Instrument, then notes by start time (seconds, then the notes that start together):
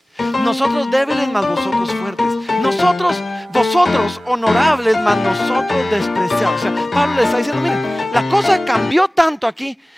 honky-tonk piano
0.19 A#3 A#4 A#5
0.34 C4 C5 C6
0.65 A#3 A#4 A#5
1.10 C4 C5 C6
1.42 D4 D5 D6
1.56 C4 C5 C6
1.72 A#3 A#4 A#5
1.88 A3 A4 A5
2.19 A#3 A#4 A#5
2.48 A3 A4 A5
2.64 G3 G4 G5
2.79 F3 F4 F5
3.09 G3 G4 G5
3.55 A3 A4 A5
3.85 F2 A3 D#4 F4
4.46 F2 A3 D#4 F4
4.94 F4 F5
5.08 A#2 D4 G4 G5
5.24 F4 F5
5.39 A#3 D4 F4 F5
5.55 G4 G5
5.69 F2 A4 A5
6.00 A#3 D4 F4
6.16 A#4 A#5
6.30 A#2 D4 D5 D6
6.46 C5 C6
6.61 A#3 D4 F4
6.77 A#4 A#5
6.92 F2
7.22 A#3 D4 F4 A4 D#5 A5
7.52 C3
7.68 G4 G5
7.83 A3 D#4
7.99 A4 A5
8.14 C3
8.44 A3 D#4 F4 F5
8.74 A#2 D4 G4 G5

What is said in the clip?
Nosotros débiles, más vosotros fuertes. Nosotros, vosotros honorables, más nosotros despreciados. O sea, Pablo le está diciendo, miren, la cosa cambió tanto aquí